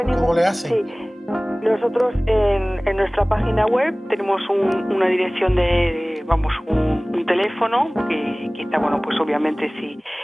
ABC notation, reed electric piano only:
X:1
M:4/4
L:1/8
Q:"Swing 16ths" 1/4=72
K:Bbdor
V:1 name="Reed electric piano"
[A,CEF]3 [A,CEF]4- [A,CEF] | [A,B,DF]3 [A,B,DF]4- [A,B,DF] | [A,B,DF]3 [A,B,DF]2 [A,B,DG]3 |]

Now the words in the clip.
le hacen? Nosotros en, en, nuestra página web tenemos una dirección de, vamos, un, teléfono que quizá, bueno, pues obviamente si,